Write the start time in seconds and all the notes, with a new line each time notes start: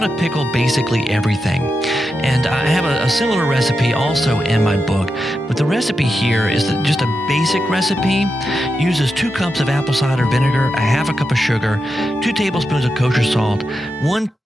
Already playing: A#3 D#4 G4
0.03 A#2 G4 A#5
0.54 A#3 D#4 F4 G4
1.07 D#4 G#5
1.59 A#3 D#4 G4
2.12 D#2 A#4 G5
2.62 A#3 D4 G#4
3.10 F5
3.58 A#3 D4 G#4
4.07 D#2 G#4
4.56 A#3 D4 G#4
5.05 G4
5.52 A#3 D4 F4 G#4
6.01 G2 E4 G5
6.50 B3 D4 G4
6.97 F#4 B5
7.47 B3 D4 G4
7.72 A5
7.97 C2 E4 G5
8.47 C4 E4 G4
8.73 F#5
8.99 A4 E5
9.56 C4 E4 G4
10.17 D2 D4 B5
10.80 A3 D4 G4
11.38 D4 A5
11.97 A3 D4 G4
12.53 D2 F#4
13.14 A3 D4 F#4
13.71 A4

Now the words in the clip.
to pickle basically everything, and I have a, a similar recipe also in my book. But the recipe here is just a basic recipe uses two cups of apple cider vinegar, a half a cup of sugar, two tablespoons of kosher salt, one